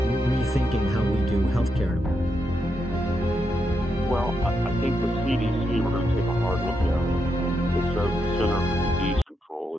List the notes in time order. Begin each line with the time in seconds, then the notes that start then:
Already playing: C2 G3 C4 D#4 G4 C5 G5
0.11 C2
0.26 C3
0.40 C3
0.55 C2
0.70 C2
0.85 C2
1.00 C3
1.15 C2
1.30 C2, taiko
1.44 C2, taiko high
1.60 C2, taiko high
1.74 C2, taiko low-mid
1.89 C3, taiko low
2.04 F1 F2 G#3 C4 F4 C5, taiko
2.19 F2
2.33 F2
2.48 F2
2.63 F3
2.78 F3
2.93 F2 F4 F5
3.08 F2
3.22 F2 G#4 G#5
3.38 F3
3.53 F2
3.68 F2, taiko
3.82 F2 G4 G5
3.97 F2
4.12 F2, taiko
4.27 F3
4.41 A#1 A#2 F3 C#4 F4 A#4 C#5 F5, taiko
4.57 A#2
4.72 A#2
4.87 A#2
5.02 A#3
5.17 A#3
5.31 A#2 D#4 D#5
5.46 A#2
5.60 A#2 C#4 C#5
5.76 A#3
5.91 A#2
6.06 A#2, taiko
6.20 A#2 F4 F5
6.36 A#2
6.50 A#2, taiko
6.65 A#3
6.79 F1 F2 C4 F4 C5, taiko
6.95 F2
7.10 F2
7.25 F2
7.39 F3
7.54 F3
7.68 F2 F4 F5
7.83 F2
7.98 F2 G#4 G#5
8.13 F3
8.28 F2
8.43 F2, taiko
8.58 F2
8.73 F2
8.88 F2, taiko
9.02 F3
9.17 C2 G3 D#4 G4, taiko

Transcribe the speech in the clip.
Rethinking how we do healthcare in America. Well, I think the CDC, we're going to take a hard look at it. And it says the Center for Disease Control.